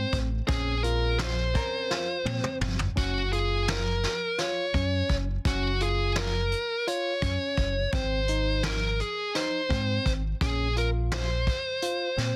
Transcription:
0.00 0.28 C4 medium
0.00 0.17 C5 medium
0.13 0.40 A1 medium
0.13 kick medium
0.13 closed hi-hat medium
0.47 1.57 A#1 medium
0.47 1.47 C4 medium
0.47 0.74 C#4 medium
0.47 1.48 C#4 medium
0.47 0.81 G#4 medium
0.47 1.48 G#4 medium
0.47 kick loud
0.47 closed hi-hat medium
0.83 1.35 F4 medium
0.83 1.19 A#4 medium
0.83 closed hi-hat medium
1.19 2.57 C5 medium
1.19 snare loud
1.19 closed hi-hat medium
1.55 2.05 C4 medium
1.55 2.05 C#4 medium
1.55 2.05 A#4 medium
1.55 kick medium
1.55 closed hi-hat medium
1.90 2.16 F4 medium
1.90 snare medium
2.25 2.39 A#2 medium
2.25 2.77 C4 medium
2.25 high tom medium
2.44 mid tom medium
2.61 2.88 G1 medium
2.61 mid tom medium
2.79 floor tom medium
2.96 4.05 F#1 medium
2.96 3.22 C#4 medium
2.96 3.31 F#4 medium
2.96 kick medium
2.96 closed hi-hat medium
3.32 3.84 F4 medium
3.32 3.69 G#4 medium
3.32 closed hi-hat soft
3.68 4.39 A#4 medium
3.68 snare loud
3.68 closed hi-hat medium
4.03 snare soft
4.03 closed hi-hat medium
4.38 4.64 F4 medium
4.38 5.15 C#5 medium
4.38 snare soft
4.38 closed hi-hat medium
4.74 5.01 F#2 medium
4.74 5.26 C#4 medium
4.74 kick medium
4.74 closed hi-hat soft
5.09 5.37 F#1 medium
5.09 kick medium
5.09 closed hi-hat medium
5.45 6.53 F#1 medium
5.45 5.71 C#4 medium
5.45 5.82 F#4 medium
5.45 kick loud
5.45 closed hi-hat medium
5.80 6.32 F4 medium
5.80 6.15 G#4 medium
5.80 closed hi-hat medium
6.16 6.88 A#4 medium
6.16 snare medium
6.16 closed hi-hat medium
6.52 closed hi-hat medium
6.87 7.13 F4 medium
6.87 7.90 C#5 medium
6.87 closed hi-hat medium
7.22 7.36 F#2 medium
7.22 7.73 C#4 medium
7.22 kick medium
7.22 closed hi-hat medium
7.57 7.85 F#1 medium
7.57 kick medium
7.57 closed hi-hat medium
7.92 9.00 G#1 medium
7.92 8.19 C4 medium
7.92 8.67 C5 medium
7.92 kick loud
7.92 closed hi-hat medium
8.28 8.80 D#4 medium
8.28 closed hi-hat medium
8.63 9.01 A#4 medium
8.63 snare loud
8.63 closed hi-hat medium
9.00 9.33 G#4 medium
9.00 closed hi-hat soft
9.35 9.60 D#4 medium
9.35 10.11 C5 medium
9.35 snare soft
9.35 closed hi-hat medium
9.69 9.97 G#2 medium
9.69 10.21 C4 medium
9.69 kick medium
9.69 closed hi-hat soft
10.06 10.33 G#1 medium
10.06 kick medium
10.06 closed hi-hat medium
10.41 11.48 A#1 medium
10.41 10.67 C#4 medium
10.41 10.75 G#4 medium
10.41 kick loud
10.41 closed hi-hat medium
10.76 11.27 F4 medium
10.76 10.87 A#4 medium
10.76 closed hi-hat medium
11.12 12.36 C5 medium
11.12 snare loud
11.12 closed hi-hat medium
11.47 kick medium
11.47 closed hi-hat medium
11.82 12.08 F4 medium
11.82 closed hi-hat medium
12.18 12.31 A#2 medium
12.18 12.36 C4 medium
12.18 snare soft
12.18 closed hi-hat medium

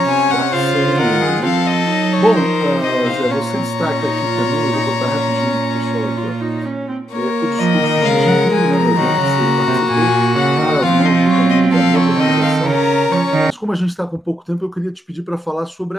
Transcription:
0.00 0.50 C#4 medium
0.00 0.53 C#5 medium
0.07 0.54 C3 medium
0.07 0.32 G#5 medium
0.31 0.54 F#5 medium
0.51 0.99 C#3 medium
0.51 1.44 F4 medium
0.51 0.99 C5 medium
0.51 0.97 F5 medium
0.97 1.43 D#3 medium
0.97 1.23 A#4 medium
0.97 1.42 F#5 medium
1.21 1.44 G#4 medium
1.42 1.91 F3 medium
1.42 1.89 C4 medium
1.42 2.34 A4 medium
1.42 1.68 F5 medium
1.67 2.15 D#5 medium
1.89 2.37 F#3 medium
1.89 3.27 D#4 medium
2.13 2.38 C#5 medium
2.35 2.84 F3 medium
2.35 2.82 A#4 medium
2.35 2.83 C5 medium
2.82 3.29 C3 medium
2.82 3.33 C5 medium
2.82 3.08 D#5 medium
3.06 3.33 F5 medium
3.29 6.60 A#2 medium
3.29 3.37 C#4 medium
3.29 6.64 C#5 medium
3.29 6.64 A#5 medium
3.54 3.62 C4 medium
3.77 4.02 C#4 medium
4.01 4.24 D#4 medium
4.25 4.72 F4 medium
4.72 4.80 D#4 medium
4.97 6.19 C#4 medium
6.17 6.42 F4 medium
6.41 6.66 D#4 medium
6.65 6.88 C#4 medium
6.88 6.96 C4 medium
7.11 8.06 A#3 medium
7.11 8.94 A#4 medium
7.11 7.60 C#5 medium
7.57 7.79 F3 medium
7.57 8.07 D#5 medium
7.80 8.05 D#3 medium
8.03 8.50 C#3 medium
8.03 8.99 G#3 medium
8.03 8.29 F5 medium
8.28 8.51 F#5 medium
8.51 8.99 F3 medium
8.51 8.74 G#5 medium
8.75 9.88 A#5 medium
8.97 9.20 D#3 medium
8.97 9.43 F#3 medium
8.97 10.84 F#4 medium
9.21 9.66 C#3 medium
9.43 10.78 A#3 medium
9.67 9.75 C3 medium
9.89 10.37 A#2 medium
9.89 10.35 G#5 medium
10.35 10.60 C#3 medium
10.35 10.84 F#5 medium
10.58 10.80 D#3 medium
10.80 11.27 F3 medium
10.80 12.61 C4 medium
10.80 11.73 F4 medium
10.80 11.06 F5 medium
11.05 11.27 D#5 medium
11.26 11.73 F#3 medium
11.26 11.50 C#5 medium
11.50 11.58 D#5 medium
11.72 12.17 F3 medium
11.72 12.68 A4 medium
11.72 11.98 F5 medium
11.97 12.21 C#5 medium
12.18 12.65 D#3 medium
12.18 12.42 D#5 medium
12.42 12.50 F5 medium
12.63 13.09 C#3 medium
12.63 13.10 C#4 medium
12.63 13.13 A#4 medium
12.63 13.50 A#5 medium
13.09 13.17 F3 medium
13.09 13.50 C#4 medium
13.09 13.50 C#5 medium
13.33 13.50 D#3 medium

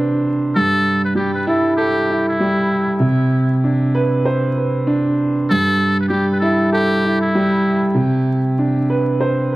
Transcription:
0.00 0.57 C3 medium
0.00 0.56 D4 medium
0.00 0.56 B4 medium
0.00 0.54 C5 medium
0.55 2.10 G2 medium
0.55 1.02 A4 loud
1.04 1.15 B4 medium
1.15 2.39 G3 medium
1.15 1.33 G4 medium
1.34 1.45 B4 medium
1.47 2.09 E4 loud
1.47 1.75 A4 medium
1.77 2.24 G4 medium
1.77 3.02 A4 medium
2.10 3.02 E4 medium
2.28 2.98 E4 medium
2.40 3.02 G3 medium
3.00 4.55 C3 loud
3.64 4.86 D4 medium
3.95 4.56 B4 loud
4.25 5.49 C5 medium
4.57 5.50 B4 medium
4.87 5.49 D4 loud
5.50 7.05 G2 medium
5.50 5.97 A4 loud
6.01 6.07 B4 medium
6.08 7.34 G3 medium
6.08 6.27 G4 medium
6.32 6.39 B4 medium
6.40 7.04 E4 loud
6.40 6.69 A4 medium
6.73 7.20 G4 loud
6.73 7.97 A4 medium
7.05 7.97 E4 medium
7.21 7.92 E4 medium
7.35 7.97 G3 loud
7.95 9.50 C3 medium
8.59 9.55 D4 medium
8.90 9.51 B4 medium
9.20 9.55 C5 medium

